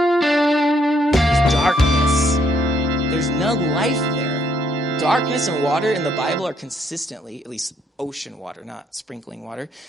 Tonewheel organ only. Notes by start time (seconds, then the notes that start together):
1.31 C#4 F4 G4 A#4
1.80 C4 E4 F4 A4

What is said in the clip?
And there was darkness there's no life there. Darkness and water in the Bible are consistently, at least ocean water, not sprinkling water,